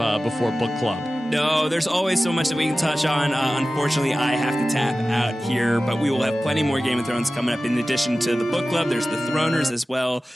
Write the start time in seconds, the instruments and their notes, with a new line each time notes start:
Already playing: cello D3, viola D4, violin A4 F#5
0.31 viola C4
0.49 viola A#3
0.66 viola A3
0.84 viola D4
1.01 viola C4
1.18 viola A#3
1.35 viola A3
1.53 viola C4
1.70 viola D4
1.88 viola D#4
2.05 viola A#3, violin G4 G5
2.12 violin F5
2.19 violin A4 G5
2.39 cello D3, viola C4, violin A#4
2.56 cello D#3, violin G4
2.73 cello F3, viola D4, violin A#5
2.89 cello D#3
3.23 cello D3
3.40 cello C3, viola D#4, violin A4 C6
3.74 cello D#3, violin G4
3.92 violin F4
4.07 cello D3, viola D4, violin F#4 A5
4.24 viola D4
4.41 viola C4, violin G4
4.58 viola A#3
4.74 cello C3, viola A3, violin A4 F#5
4.91 cello A#2
5.25 cello A2
5.42 cello A#2, viola G3, violin A#4 G5
5.79 violin C5
5.95 violin D5
6.11 cello A2, viola A3, violin C#5 A5
6.45 cello G2, violin E5
6.63 violin F5
6.80 cello A2, viola E4, violin G5 C#6
6.98 violin F5
7.15 cello C#3
7.31 violin E5
7.48 cello D3, viola D4, violin D5 D6
7.83 violin F5
8.15 cello B2, viola F4, violin D5 D6
8.49 cello C3, viola D4
8.66 viola D#4
8.83 cello D3, viola F4, violin F6
8.99 viola D#4
9.17 cello B2
9.33 viola D4
9.50 cello C3, viola C4, violin D#5